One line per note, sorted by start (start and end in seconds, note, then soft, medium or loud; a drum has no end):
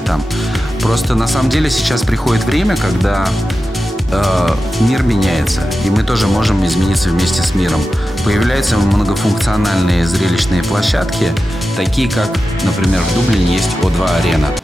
0.00 0.27 A3 medium
0.00 0.28 C#4 medium
0.00 0.28 E4 medium
0.00 0.28 F#4 loud
0.06 0.16 D2 medium
0.06 kick loud
0.06 closed hi-hat medium
0.06 cabasa soft
0.06 shaker soft
0.20 closed hi-hat soft
0.20 shaker soft
0.29 0.50 A1 medium
0.29 1.01 A3 loud
0.29 1.01 C#4 medium
0.29 1.02 E4 medium
0.29 1.02 F#4 loud
0.29 open hi-hat loud
0.29 cabasa medium
0.29 shaker medium
0.44 closed hi-hat soft
0.44 cabasa soft
0.44 shaker soft
0.55 0.65 D2 medium
0.55 kick loud
0.55 snare loud
0.55 closed hi-hat medium
0.55 cabasa medium
0.55 shaker soft
0.69 closed hi-hat soft
0.69 shaker soft
0.79 0.99 A1 medium
0.79 open hi-hat loud
0.79 cabasa medium
0.79 shaker medium
0.93 closed hi-hat soft
0.93 cabasa soft
0.93 shaker soft
1.03 1.14 D2 medium
1.03 2.24 A3 medium
1.03 2.24 C#4 medium
1.03 2.25 E4 medium
1.03 2.25 F#4 loud
1.03 kick loud
1.03 closed hi-hat medium
1.03 cabasa soft
1.03 shaker soft
1.18 closed hi-hat soft
1.18 cabasa soft
1.18 shaker soft
1.28 1.48 A1 medium
1.28 open hi-hat loud
1.28 cabasa loud
1.28 shaker medium
1.42 closed hi-hat soft
1.42 cabasa soft
1.42 shaker soft
1.53 1.64 D2 medium
1.53 kick loud
1.53 snare loud
1.53 closed hi-hat medium
1.53 cabasa soft
1.53 shaker soft
1.67 closed hi-hat soft
1.67 cabasa soft
1.67 shaker soft
1.78 1.88 A1 medium
1.78 open hi-hat loud
1.78 cabasa medium
1.78 shaker medium
1.91 closed hi-hat soft
1.91 cabasa soft
1.91 shaker soft
2.02 2.13 D2 medium
2.02 kick loud
2.02 closed hi-hat medium
2.02 cabasa medium
2.02 shaker soft
2.16 closed hi-hat soft
2.16 shaker soft
2.26 2.46 A1 loud
2.26 2.98 A3 medium
2.26 2.98 C#4 medium
2.26 2.98 E4 medium
2.26 2.98 F#4 loud
2.26 open hi-hat loud
2.26 cabasa medium
2.26 shaker medium
2.40 closed hi-hat soft
2.40 cabasa soft
2.40 shaker soft
2.52 2.62 D2 medium
2.52 kick loud
2.52 snare loud
2.52 closed hi-hat medium
2.52 cabasa medium
2.52 shaker soft
2.65 closed hi-hat soft
2.65 shaker soft
2.76 2.96 A1 medium
2.76 open hi-hat medium
2.76 cabasa loud
2.76 shaker medium
2.89 closed hi-hat soft
2.89 cabasa soft
2.89 shaker soft
2.99 3.11 D2 medium
2.99 4.20 A3 medium
2.99 4.21 C#4 medium
2.99 4.21 E4 medium
2.99 4.21 F#4 medium
2.99 kick loud
2.99 closed hi-hat medium
2.99 cabasa medium
2.99 shaker soft
3.14 closed hi-hat soft
3.14 cabasa soft
3.14 shaker soft
3.25 3.45 A1 medium
3.25 open hi-hat loud
3.25 cabasa medium
3.25 shaker medium
3.39 closed hi-hat soft
3.39 cabasa soft
3.39 shaker soft
3.50 3.60 D2 medium
3.50 kick loud
3.50 snare loud
3.50 closed hi-hat medium
3.50 cabasa medium
3.50 shaker soft
3.63 closed hi-hat soft
3.63 cabasa soft
3.63 shaker soft
3.75 3.85 A1 medium
3.75 open hi-hat medium
3.75 cabasa medium
3.75 shaker medium
3.88 closed hi-hat soft
3.88 cabasa soft
3.88 shaker soft
3.98 4.25 D2 medium
3.98 kick loud
3.98 closed hi-hat medium
3.98 cabasa soft
3.98 shaker soft
4.12 closed hi-hat soft
4.12 shaker soft
4.23 4.43 A1 loud
4.23 4.94 A3 medium
4.23 4.95 C#4 medium
4.23 4.95 E4 medium
4.23 4.95 F#4 loud
4.23 open hi-hat loud
4.23 cabasa medium
4.23 shaker medium
4.37 closed hi-hat soft
4.37 cabasa soft
4.37 shaker soft
4.47 4.59 D2 loud
4.47 kick loud
4.47 snare loud
4.47 closed hi-hat medium
4.47 cabasa soft
4.47 shaker soft
4.62 closed hi-hat soft
4.62 shaker soft
4.72 4.83 A1 medium
4.72 open hi-hat medium
4.72 cabasa loud
4.72 shaker medium
4.87 closed hi-hat soft
4.87 cabasa soft
4.87 shaker soft
4.96 5.08 E2 medium
4.96 6.17 G3 medium
4.96 6.18 B3 medium
4.96 6.18 D4 medium
4.96 6.18 F#4 loud
4.96 kick loud
4.96 closed hi-hat medium
4.96 cabasa medium
4.96 shaker soft
5.11 closed hi-hat soft
5.11 cabasa soft
5.11 shaker soft
5.22 5.42 E1 medium
5.22 5.33 B4 medium
5.22 open hi-hat loud
5.22 cabasa medium
5.22 shaker medium
5.35 5.50 A4 medium
5.35 closed hi-hat soft
5.35 cabasa soft
5.35 shaker soft
5.47 5.57 E2 medium
5.47 kick loud
5.47 snare loud
5.47 closed hi-hat medium
5.47 cabasa soft
5.47 shaker soft
5.59 5.75 D5 medium
5.59 closed hi-hat soft
5.59 cabasa soft
5.59 shaker soft
5.71 5.82 E1 medium
5.71 open hi-hat medium
5.71 cabasa medium
5.71 shaker medium
5.84 closed hi-hat soft
5.84 cabasa soft
5.84 shaker soft
5.96 6.06 E2 medium
5.96 kick loud
5.96 closed hi-hat medium
5.96 cabasa soft
5.96 shaker soft
6.10 closed hi-hat soft
6.10 shaker soft
6.20 6.40 E1 medium
6.20 6.91 G3 medium
6.20 6.92 B3 medium
6.20 6.92 D4 medium
6.20 6.92 F#4 loud
6.20 6.31 B4 medium
6.20 open hi-hat loud
6.20 cabasa loud
6.20 shaker medium
6.34 6.41 D5 medium
6.34 closed hi-hat soft
6.34 cabasa soft
6.34 shaker soft
6.45 6.55 E2 medium
6.45 6.54 D5 medium
6.45 kick loud
6.45 snare loud
6.45 closed hi-hat medium
6.45 cabasa medium
6.45 shaker soft
6.59 closed hi-hat soft
6.59 shaker soft
6.69 6.89 E1 medium
6.69 open hi-hat medium
6.69 cabasa medium
6.69 shaker medium
6.83 closed hi-hat soft
6.83 cabasa soft
6.83 shaker soft
6.93 7.05 E2 medium
6.93 8.14 G3 medium
6.93 8.14 B3 medium
6.93 8.15 D4 medium
6.93 8.15 F#4 loud
6.93 kick loud
6.93 closed hi-hat medium
6.93 cabasa soft
6.93 shaker soft
7.08 closed hi-hat soft
7.08 cabasa soft
7.08 shaker soft
7.19 7.38 E1 loud
7.19 open hi-hat loud
7.19 cabasa medium
7.19 shaker medium
7.33 closed hi-hat soft
7.33 cabasa soft
7.33 shaker soft
7.44 7.54 E2 medium
7.44 kick loud
7.44 snare loud
7.44 closed hi-hat medium
7.44 cabasa soft
7.44 shaker soft
7.57 8.06 A4 medium
7.57 closed hi-hat soft
7.57 cabasa soft
7.57 shaker soft
7.68 7.78 E1 medium
7.68 open hi-hat medium
7.68 cabasa medium
7.68 shaker medium
7.82 closed hi-hat soft
7.82 cabasa soft
7.82 shaker soft
7.93 8.03 E2 medium
7.93 kick loud
7.93 closed hi-hat medium
7.93 cabasa medium
7.93 shaker soft
8.07 closed hi-hat soft
8.07 shaker soft
8.16 8.37 E1 loud
8.16 8.88 G3 medium
8.16 8.88 B3 medium
8.16 8.89 D4 medium
8.16 8.89 F#4 loud
8.16 open hi-hat loud
8.16 cabasa medium
8.16 shaker medium
8.31 closed hi-hat soft
8.31 cabasa soft
8.31 shaker soft
8.42 8.52 E2 medium
8.42 kick loud
8.42 snare loud
8.42 closed hi-hat medium
8.42 cabasa medium
8.42 shaker soft
8.56 closed hi-hat soft
8.56 shaker soft
8.67 8.86 E1 medium
8.67 open hi-hat medium
8.67 cabasa medium
8.67 shaker medium
8.81 closed hi-hat soft
8.81 cabasa soft
8.81 shaker soft
8.90 9.01 A1 medium
8.90 10.11 E3 medium
8.90 10.11 A3 medium
8.90 10.11 C#4 medium
8.90 10.12 E4 loud
8.90 kick loud
8.90 closed hi-hat medium
8.90 cabasa medium
8.90 shaker soft
9.05 closed hi-hat soft
9.05 cabasa soft
9.05 shaker soft
9.15 9.35 A2 medium
9.15 open hi-hat loud
9.15 cabasa medium
9.15 shaker medium
9.29 closed hi-hat soft
9.29 cabasa soft
9.29 shaker soft
9.41 9.51 A1 medium
9.41 kick loud
9.41 snare loud
9.41 closed hi-hat medium
9.41 cabasa soft
9.41 shaker soft
9.53 closed hi-hat soft
9.53 cabasa soft
9.53 shaker soft
9.65 9.75 A2 medium
9.65 open hi-hat medium
9.65 cabasa medium
9.65 shaker medium
9.78 closed hi-hat soft
9.78 cabasa soft
9.78 shaker soft
9.89 10.00 A1 medium
9.89 kick loud
9.89 closed hi-hat medium
9.89 cabasa medium
9.89 shaker soft
10.03 closed hi-hat soft
10.03 shaker soft
10.13 10.33 A2 loud
10.13 10.85 E3 medium
10.13 10.85 A3 medium
10.13 10.85 C#4 medium
10.13 10.86 E4 loud
10.13 open hi-hat medium
10.13 cabasa medium
10.13 shaker medium
10.28 closed hi-hat soft
10.28 cabasa soft
10.28 shaker soft
10.39 10.49 A1 medium
10.39 kick loud
10.39 snare loud
10.39 closed hi-hat medium
10.39 cabasa medium
10.39 shaker soft
10.53 closed hi-hat soft
10.53 shaker soft
10.63 10.83 A2 medium
10.63 open hi-hat medium
10.63 cabasa medium
10.63 shaker medium
10.77 closed hi-hat soft
10.77 cabasa soft
10.77 shaker soft
10.87 10.98 A1 medium
10.87 12.08 E3 medium
10.87 12.08 A3 medium
10.87 12.08 C#4 medium
10.87 12.08 E4 loud
10.87 kick loud
10.87 closed hi-hat medium
10.87 cabasa soft
10.87 shaker soft
11.01 closed hi-hat soft
11.01 cabasa soft
11.01 shaker soft
11.12 11.32 A2 medium
11.12 open hi-hat loud
11.12 cabasa medium
11.12 shaker medium
11.26 closed hi-hat soft
11.26 cabasa soft
11.26 shaker soft
11.37 11.47 A1 medium
11.37 kick loud
11.37 snare loud
11.37 closed hi-hat medium
11.37 cabasa soft
11.37 shaker soft
11.50 closed hi-hat soft
11.50 cabasa soft
11.50 shaker soft
11.61 11.72 A2 medium
11.61 open hi-hat medium
11.61 cabasa medium
11.61 shaker medium
11.74 closed hi-hat soft
11.74 cabasa soft
11.74 shaker soft
11.85 11.96 A1 medium
11.85 kick loud
11.85 closed hi-hat medium
11.85 cabasa soft
11.85 shaker soft
11.99 closed hi-hat soft
11.99 cabasa soft
11.99 shaker soft
12.10 12.21 A2 loud
12.10 12.81 E3 medium
12.10 12.82 A3 medium
12.10 12.82 C#4 medium
12.10 12.82 E4 loud
12.10 open hi-hat loud
12.10 cabasa medium
12.10 shaker medium
12.24 muted fingered electric bass stroke soft
12.24 closed hi-hat soft
12.24 cabasa soft
12.24 shaker soft
12.35 12.55 A1 loud
12.35 kick loud
12.35 snare loud
12.35 closed hi-hat medium
12.35 cabasa soft
12.35 shaker soft
12.48 closed hi-hat soft
12.48 cabasa soft
12.48 shaker soft
12.59 12.70 A2 loud
12.59 open hi-hat medium
12.59 cabasa medium
12.59 shaker medium
12.73 closed hi-hat soft
12.73 cabasa soft
12.73 shaker soft
12.83 12.95 D2 medium
12.83 14.59 D3 medium
12.83 14.04 A3 medium
12.83 14.05 C#4 medium
12.83 14.05 E4 medium
12.83 14.05 F#4 loud
12.83 14.59 A4 medium
12.83 14.59 C#5 medium
12.83 14.59 F#5 medium
12.83 kick loud
12.83 closed hi-hat medium
12.83 crash loud
12.83 downlifter medium
12.83 shaker soft
12.97 closed hi-hat soft
12.97 shaker soft
13.09 13.28 A1 medium
13.09 13.20 B4 medium
13.09 open hi-hat loud
13.09 shaker medium
13.22 13.37 A4 medium
13.22 closed hi-hat soft
13.22 shaker soft
13.33 13.44 D2 medium
13.33 kick loud
13.33 snare loud
13.33 closed hi-hat medium
13.33 shaker soft
13.46 closed hi-hat soft
13.46 shaker soft
13.58 13.69 A1 medium
13.58 open hi-hat loud
13.58 shaker medium
13.71 closed hi-hat soft
13.71 shaker soft
13.83 13.93 D2 medium
13.83 kick loud
13.83 closed hi-hat medium
13.83 shaker soft
13.96 closed hi-hat soft
13.96 shaker soft
14.07 14.27 A1 loud
14.07 open hi-hat loud
14.07 shaker medium
14.19 14.59 A3 medium
14.19 14.59 C#4 medium
14.19 14.59 E4 medium
14.19 14.59 F#4 medium
14.19 closed hi-hat soft
14.19 shaker soft
14.32 14.42 D2 medium
14.32 kick loud
14.32 snare loud
14.32 closed hi-hat medium
14.32 shaker soft
14.45 14.59 B4 medium
14.45 closed hi-hat soft
14.45 shaker soft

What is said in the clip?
там. Просто на самом деле сейчас приходит время, когда э, мир меняется, и мы тоже можем измениться вместе с миром. Появляются многофункциональные зрелищные площадки, такие как, например, в Дублине есть О2-арена.